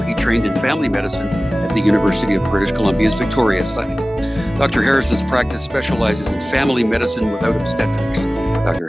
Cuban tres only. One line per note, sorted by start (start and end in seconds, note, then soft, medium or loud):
0.00 0.17 E4 medium
0.17 0.54 C#4 medium
0.56 0.93 E4 medium
0.93 1.12 F#4 medium
1.13 1.50 C#4 medium
1.51 1.88 E4 medium
1.89 2.26 B3 medium
2.27 2.64 E4 medium
2.66 3.02 B3 medium
3.03 3.22 E4 medium
3.23 3.59 C#4 medium
3.60 3.97 E4 medium
3.98 4.17 A4 medium
4.18 4.55 C#4 medium
4.56 4.93 F#4 medium
4.94 5.31 D4 medium
5.32 5.69 F#4 medium
5.70 6.07 D4 medium
6.08 6.26 G#4 medium
6.27 6.64 D4 medium
6.65 7.02 G#4 medium
7.04 7.22 B4 medium
7.22 7.59 D4 medium
7.60 7.97 E4 medium
7.98 8.35 C#4 medium
8.36 8.73 E4 medium
8.74 8.79 C#4 medium